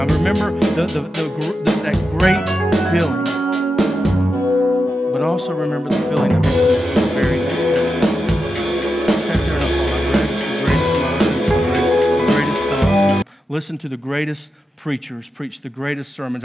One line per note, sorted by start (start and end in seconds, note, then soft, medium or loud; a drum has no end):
0.08 0.95 E2 loud
0.08 0.59 E3 medium
0.08 0.61 G#3 medium
0.08 0.63 C#4 loud
0.08 0.63 G#4 loud
0.08 kick loud
0.08 closed hi-hat medium
0.35 closed hi-hat medium
0.60 1.13 E3 medium
0.60 1.14 G#3 medium
0.60 1.16 C#4 medium
0.60 1.16 G#4 medium
0.60 snare loud
0.60 closed hi-hat loud
0.88 closed hi-hat medium
1.14 1.41 E3 medium
1.14 1.42 G#3 medium
1.14 1.40 C#4 medium
1.14 1.38 G#4 medium
1.14 closed hi-hat loud
1.40 1.67 G#3 soft
1.40 1.67 C#4 medium
1.40 1.67 G#4 medium
1.40 closed hi-hat medium
1.66 1.94 E3 medium
1.66 1.94 G#3 medium
1.66 1.95 C#4 medium
1.66 1.93 G#4 medium
1.66 snare loud
1.66 closed hi-hat medium
1.93 2.15 C#2 loud
1.93 2.21 G#3 soft
1.93 2.21 C#4 soft
1.93 2.21 G#4 medium
1.93 kick medium
1.93 closed hi-hat medium
2.19 3.06 F#2 loud
2.19 2.73 F#2 medium
2.19 2.74 C#3 medium
2.19 2.72 F#3 medium
2.19 4.29 A#3 medium
2.19 2.73 A#3 medium
2.19 4.29 C#4 medium
2.19 2.74 C#4 medium
2.19 4.29 F#4 medium
2.19 2.76 F#4 medium
2.19 4.29 A#4 medium
2.19 kick loud
2.19 closed hi-hat medium
2.23 2.35 F#5 loud
2.36 2.48 E5 medium
2.46 2.60 C#5 medium
2.46 closed hi-hat medium
2.60 2.73 G#4 medium
2.72 3.25 F#3 medium
2.72 3.26 A#3 medium
2.72 3.27 C#4 medium
2.72 2.87 F#4 medium
2.72 snare loud
2.72 closed hi-hat medium
2.76 3.28 F#4 medium
2.86 2.99 E4 medium
2.99 3.25 C#4 medium
2.99 closed hi-hat medium
3.25 3.52 F#3 medium
3.25 3.53 A#3 medium
3.25 4.81 C#4 loud
3.25 3.52 C#4 medium
3.25 3.51 F#4 medium
3.25 closed hi-hat medium
3.52 3.78 F#3 medium
3.52 3.79 A#3 medium
3.52 3.80 C#4 medium
3.52 3.79 F#4 medium
3.52 closed hi-hat medium
3.78 4.06 F#3 medium
3.78 4.06 A#3 medium
3.78 4.06 C#4 medium
3.78 4.05 F#4 medium
3.78 snare loud
3.78 closed hi-hat medium
4.05 4.27 F#2 loud
4.05 4.33 A#3 medium
4.05 4.33 C#4 soft
4.05 4.32 F#4 medium
4.05 kick medium
4.05 closed hi-hat medium
4.09 4.32 F#3 soft
4.32 4.85 B2 medium
4.32 4.84 F#3 medium
4.32 6.13 B3 medium
4.32 4.85 B3 medium
4.32 6.41 D#4 medium
4.32 4.86 D#4 medium
4.32 6.41 F#4 medium
4.32 4.86 F#4 medium
4.32 6.32 B4 medium
4.85 5.37 F#3 medium
4.85 5.38 B3 medium
4.85 5.39 D#4 medium
4.85 5.39 F#4 medium
5.38 5.65 F#3 medium
5.38 5.65 B3 medium
5.38 5.66 D#4 medium
5.38 5.64 F#4 medium
5.65 5.92 B3 soft
5.65 5.92 D#4 medium
5.65 5.91 F#4 medium
5.90 6.18 F#3 medium
5.90 6.18 B3 medium
5.90 6.19 D#4 medium
5.90 snare medium
5.95 6.17 F#4 medium
6.12 6.34 A3 medium
6.12 6.36 B3 medium
6.17 6.37 C4 medium
6.17 6.38 D4 medium
6.17 6.45 D#4 medium
6.17 6.44 F#4 medium
6.17 mid tom medium
6.22 6.45 B3 soft
6.22 6.40 E4 medium
6.26 6.41 F4 medium
6.26 6.43 G4 medium
6.30 6.44 A4 medium
6.30 6.42 B4 medium
6.30 floor tom medium
6.37 6.47 C5 medium
6.37 6.48 D5 medium
6.43 7.08 E2 medium
6.43 6.70 E2 medium
6.43 6.71 B2 medium
6.43 6.71 E3 loud
6.43 6.71 B3 medium
6.43 8.27 C#4 medium
6.43 6.71 C#4 medium
6.43 8.27 E4 medium
6.43 8.27 G#4 medium
6.43 6.69 G#4 medium
6.43 8.27 B4 medium
6.43 kick loud
6.43 crash loud
6.69 6.96 B3 medium
6.69 6.98 C#4 medium
6.69 6.97 G#4 medium
6.69 ride medium
6.74 6.95 E3 soft
6.84 tambourine soft
6.96 7.51 E3 medium
6.96 7.50 B3 medium
6.96 7.52 C#4 medium
6.96 snare loud
6.96 ride loud
6.96 tambourine loud
7.00 7.52 G#4 medium
7.23 8.29 E2 loud
7.23 kick medium
7.23 ride medium
7.23 tambourine medium
7.49 8.03 E2 medium
7.49 8.03 B2 medium
7.49 8.02 E3 medium
7.49 8.03 B3 loud
7.49 8.04 C#4 loud
7.49 8.05 G#4 medium
7.49 ride loud
7.64 tambourine medium
7.76 ride medium
8.02 8.29 E3 medium
8.02 8.30 B3 medium
8.02 8.30 C#4 medium
8.02 8.27 G#4 medium
8.02 snare loud
8.02 ride medium
8.02 tambourine loud
8.28 9.15 C#2 medium
8.28 8.55 G#3 soft
8.28 8.56 D#4 soft
8.28 8.55 E4 medium
8.28 10.67 G#4 medium
8.28 10.67 C#5 medium
8.28 kick loud
8.28 ride medium
8.28 tambourine medium
8.55 8.82 C#3 medium
8.55 8.82 E3 medium
8.55 8.83 G#3 medium
8.55 8.81 D#4 loud
8.55 8.79 E4 loud
8.55 ride loud
8.81 9.08 G#3 soft
8.81 9.08 D#4 medium
8.81 9.08 E4 medium
8.81 ride medium
8.81 tambourine medium
8.95 tambourine soft
9.07 9.61 E3 medium
9.07 9.62 G#3 medium
9.07 9.62 D#4 medium
9.07 9.63 E4 medium
9.07 snare loud
9.07 ride loud
9.07 tambourine loud
9.35 10.21 C#2 medium
9.35 kick medium
9.35 ride medium
9.35 tambourine medium
9.61 10.15 C#3 medium
9.61 10.13 E3 medium
9.61 10.14 G#3 loud
9.61 10.15 D#4 medium
9.61 10.16 E4 medium
9.61 ride loud
9.76 tambourine medium
9.87 ride medium
10.14 10.42 E3 medium
10.14 10.42 G#3 medium
10.14 10.42 D#4 medium
10.14 10.40 E4 medium
10.14 snare loud
10.14 ride loud
10.14 tambourine medium
10.41 10.69 D#4 medium
10.41 10.69 E4 medium
10.41 ride medium
10.41 tambourine medium
10.45 10.69 G#3 soft
10.55 tambourine soft
10.67 10.95 E2 medium
10.67 11.33 E2 loud
10.67 10.95 B2 medium
10.67 10.95 E3 medium
10.67 10.95 B3 medium
10.67 10.95 C#4 loud
10.67 12.80 E4 medium
10.67 12.81 G#4 medium
10.67 10.93 G#4 loud
10.67 12.80 B4 medium
10.67 11.47 B4 medium
10.67 12.81 C#5 medium
10.67 kick loud
10.67 crash medium
10.94 11.20 E3 soft
10.94 11.22 B3 medium
10.94 11.22 C#4 soft
10.94 11.21 G#4 medium
10.94 ride medium
10.94 tambourine medium
11.10 tambourine soft
11.20 11.75 E3 medium
11.20 11.76 B3 medium
11.20 11.76 C#4 medium
11.20 snare loud
11.20 ride loud
11.20 tambourine medium
11.25 11.77 G#4 medium
11.47 12.56 E2 medium
11.47 11.63 G#4 medium
11.47 kick medium
11.47 ride medium
11.47 tambourine medium
11.64 11.89 F#4 medium
11.74 12.29 E2 medium
11.74 12.30 B2 medium
11.74 12.26 E3 medium
11.74 12.29 B3 loud
11.74 12.29 C#4 medium
11.74 12.30 G#4 loud
11.74 ride loud
11.89 12.16 G#4 medium
11.89 tambourine medium
12.01 ride medium
12.20 12.70 B4 loud
12.27 12.55 E3 medium
12.27 12.56 B3 medium
12.27 12.57 C#4 medium
12.27 12.55 G#4 medium
12.27 snare loud
12.27 ride loud
12.27 tambourine medium
12.55 12.78 C#2 medium
12.55 12.84 E3 soft
12.55 12.84 B3 soft
12.55 12.84 C#4 soft
12.55 12.83 G#4 medium
12.55 ride medium
12.55 tambourine medium
12.70 12.84 E5 medium
12.70 tambourine soft
12.82 13.22 G2 loud
12.82 13.10 G2 medium
12.82 13.10 D3 medium
12.82 13.10 G3 medium
12.82 13.10 B3 medium
12.82 13.22 D4 medium
12.82 13.09 D4 loud
12.82 13.22 G4 medium
12.82 13.08 G4 loud
12.82 13.22 B4 medium
12.82 13.22 D5 medium
12.82 kick loud
12.82 ride loud
12.87 13.22 B4 loud
12.98 tambourine soft
13.09 13.22 G3 soft
13.09 13.22 B3 soft
13.09 13.22 D4 soft
13.09 13.22 G4 medium
13.09 ride medium
13.09 tambourine medium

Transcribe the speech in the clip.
I remember the, the, the, the that great feeling, but also remember the feeling of emptiness on the very next day. I sat there and I thought, I've read the greatest minds and I've read the greatest books and I've listened to the greatest preachers preach the greatest sermons.